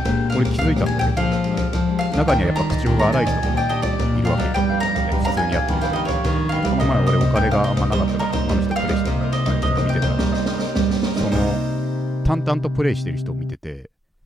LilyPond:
<<
  \new Staff \with { instrumentName = "Mandolin" } { \time 4/4 \key c \minor \tempo 4 = 106 g''8 f''8 f''8 aes''16 g''16 f''4. f''8 | g''8 bes''8. bes''16 aes''8. g''16 ees''16 d''8. f''8 | g''8 bes''8. bes''16 aes''8. g''16 dis''16 des''8. f''8 | ees''8 ees''8 g''16 f''16 ees''8 c''8 bes'16 c''8~ c''32 g''32 f''8~ |
f''8 ees''8 ees''8 g''16 c''4.~ c''16 r8 | c''1 | }
  \new Staff \with { instrumentName = "Cavaquinho" } { \time 4/4 \key c \minor r1 | <d' g' d'' ees''>16 <g' d'' ees''>16 r16 <g' d'' ees''>16 <d' g' d'' ees''>16 <g' d'' ees''>8 <g' d'' ees''>16 <d' g' d'' ees''>16 <g' d'' ees''>16 <d' g' d'' ees''>16 <g' d'' ees''>8 r16 <d' g' d'' ees''>16 <g' d'' ees''>16 | <dis' g' b' f''>16 <g' b' f''>16 r16 <g' b' f''>16 <dis' g' b' f''>16 <g' b' f''>8 <g' b' f''>16 <dis' g' b' f''>16 <g' b' f''>16 <dis' g' b' f''>16 <g' b' f''>8 r16 <dis' g' b' f''>16 <g' b' f''>16 | <ees' bes' c'' ees''>16 <bes' c'' ees''>16 r16 <bes' c'' ees''>16 <ees' bes' c'' ees''>16 <bes' c'' ees''>8 <bes' c'' ees''>16 <ees' bes' c'' ees''>16 <bes' c'' ees''>16 <ees' bes' c'' ees''>16 <bes' c'' ees''>8 r16 <ees' bes' c'' ees''>16 <bes' c'' ees''>16 |
<ees' bes' c'' ees''>16 <bes' c'' ees''>16 r16 <bes' c'' ees''>16 <ees' bes' c'' ees''>16 <bes' c'' ees''>8 <bes' c'' ees''>16 <ees' bes' c'' ees''>16 <bes' c'' ees''>16 <ees' bes' c'' ees''>16 <bes' c'' ees''>8 r16 <ees' bes' c'' ees''>16 <bes' c'' ees''>16 | <ees' bes' c'' ees''>1 | }
  \new Staff \with { instrumentName = "Nylon-string guitar" } { \time 4/4 \key c \minor << { <aes d' g'>8 <aes d' g'>8. <aes d' g'>8. <aes d' g'>16 r16 <aes d' g'>8 r16 <aes d' g'>8 <g d' f'>16~ | <g d' f'>8 <g d' f'>8. <g d' f'>8. <g d' f'>8 r16 <g d' f'>8. <g d' f'>8 | <f b dis'>8 <f b dis'>8. <f b dis'>8. <f b dis'>8. <f b dis'>8. <f b dis'>8 | <g bes ees'>8 <g bes ees'>8 r16 <g bes ees'>8. <g bes ees'>8 r16 <g bes ees'>8. <g bes ees'>16 r16 |
<g bes ees'>8. <g bes ees'>8 <g bes ees'>8 <g bes ees'>16 <g bes ees'>8. <g bes ees'>8 <g bes ees'>8 <g bes ees'>16~ | <g bes ees'>8. r2. r16 | } \\ { bes,4 f4 bes,4 f4 | ees4 bes,4 ees4 bes,4 | g,4 g,4 g,4 g,4 | c4 g,4 c4 g,4 |
c4 g,4 c4 g,4 | <c g bes ees'>1 | } >> }
  \new Staff \with { instrumentName = "Nylon-string guitar" } { \clef bass \time 4/4 \key c \minor bes,4 bes,4 f4 f8. d16 | ees4 ees4 bes,4 bes,8. fis16 | g4 g4 dis4 dis8. g16 | c4 c4 g4 g8. g16 |
c4 c4 g4 g8. g16 | c1 | }
  \new DrumStaff \with { instrumentName = "Drums" } \drummode { \time 4/4 <bd cymr ss>8 <cymr ss>16 <bd cymr ss>16 <bd cymr>16 ss16 cymr16 <bd cymr ss>16 <bd cymr>16 ss16 cymr16 <bd cymr ss>16 <bd cymr ss>8 cymr16 <bd cymr ss>16 | <bd cymr ss>8 <cymr ss>16 <bd cymr ss>16 <bd cymr>16 ss16 cymr16 <bd cymr ss>16 <bd cymr>16 ss16 cymr16 <bd cymr ss>16 <bd cymr ss>8 cymr16 <bd cymr ss>16 | <bd cymr ss>8 <cymr ss>16 <bd cymr ss>16 <bd cymr>16 ss16 cymr16 <bd cymr ss>16 <bd cymr>16 ss16 cymr16 <bd cymr ss>16 <bd cymr ss>8 cymr16 <bd cymr ss>16 | <bd cymr ss>8 <cymr ss>16 <bd cymr ss>16 <bd cymr>16 ss16 cymr16 <bd cymr ss>16 <bd cymr>16 ss16 cymr16 <bd cymr ss>16 <bd cymr ss>8 cymr16 <bd cymr ss>16 |
<bd cymr ss>8 <cymr ss>16 <bd cymr ss>16 <bd cymr>16 ss16 cymr16 <bd cymr ss>16 <bd sn>16 sn16 sn16 sn16 <bd sn>16 sn16 sn16 sn16 | <hho bd>4 r4 r4 r4 | }
>>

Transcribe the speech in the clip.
俺気づいたんだけどはい。中にはやっぱ口調が荒い人とかもいるわけはい。で普通にやってる人も。はい。でこの前俺お金があんまなかったから他の人プレイしてるの。はい。ずっと見てたらうん。その淡々とプレイしてる人を見てて